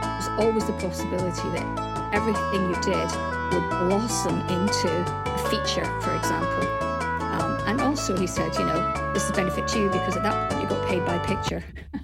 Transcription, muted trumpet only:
0.00 1.00 A4 medium
1.19 1.55 A4 medium
1.58 1.79 B4 medium
1.77 2.33 A4 medium
2.34 2.74 C#5 loud
2.73 2.95 B4 loud
2.93 3.13 A4 medium
3.12 3.31 C#5 medium
3.32 3.91 B4 loud
3.90 4.09 A4 medium
4.09 4.30 G4 medium
4.29 4.68 A4 medium
4.67 4.87 B4 loud
4.86 5.44 A4 medium
5.44 5.84 C#5 loud
5.83 6.04 B4 loud
6.02 6.22 A4 medium
6.23 6.41 B4 loud
6.42 7.02 C#5 loud
7.01 7.20 B4 loud
7.20 7.41 A4 loud
7.39 7.78 C#5 loud
7.79 7.88 D5 loud
8.57 8.98 E5 loud
8.96 9.34 C#5 loud
9.36 9.56 D5 loud
9.55 10.15 C#5 loud
10.14 10.51 E5 loud
10.53 10.93 A4 medium
10.92 11.13 B4 loud
11.11 11.49 A4 medium

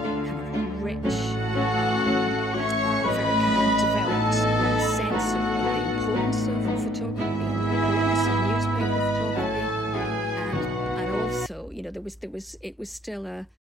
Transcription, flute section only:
0.00 0.51 A4 medium
1.04 2.51 A4 loud
2.55 3.06 E5 loud
3.06 4.07 D#5 loud
4.08 5.09 D#5 loud
5.11 6.66 A4 loud
7.17 8.76 G#4 loud
8.80 9.35 D#5 medium
9.37 9.94 C#5 medium
9.94 10.51 B4 medium
10.52 11.46 B4 medium

